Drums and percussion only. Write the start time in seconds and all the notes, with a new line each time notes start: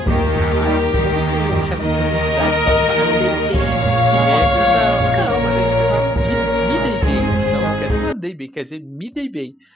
0.07 taiko
0.36 taiko low
0.94 taiko
1.52 taiko low
2.68 taiko
3.54 taiko
3.84 taiko low
4.42 taiko
5.00 taiko low
6.16 taiko
7.03 taiko
7.32 taiko low
7.90 taiko